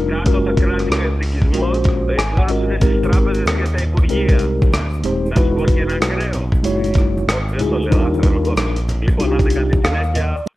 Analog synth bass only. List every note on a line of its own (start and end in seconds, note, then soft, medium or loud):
0.00 0.25 F1 medium
0.26 0.87 F#1 medium
0.90 1.50 C#2 loud
1.54 2.14 A#1 medium
2.17 2.78 G#1 medium
2.82 3.42 G#1 loud
3.45 4.06 D#2 loud
4.09 4.70 C2 medium
4.73 5.03 D2 medium
5.04 5.35 D#1 medium
5.37 5.97 E1 loud
6.00 6.61 B1 medium
6.64 7.25 F#1 medium
7.28 7.61 G#1 loud
7.60 7.90 D2 medium
7.92 8.53 D#2 loud
8.56 9.21 A#1 loud
9.20 9.80 C2 medium
9.84 10.33 D#2 medium
10.36 10.41 D#2 soft